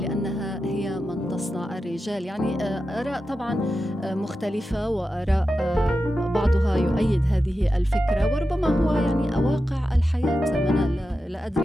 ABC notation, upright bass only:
X:1
M:4/4
L:1/8
Q:"Swing" 1/4=206
K:Gm
V:1 name="Upright bass" clef=bass
z8 | z8 | z8 | z8 |
G,,,4 D,,3 ^F,,, | B,,,4 D,,3 =B,,, | C,,3 z G,,,4 | G,,,4 B,,,4 |
C,,4 E,,4 | C,,3 z E,,3 z |]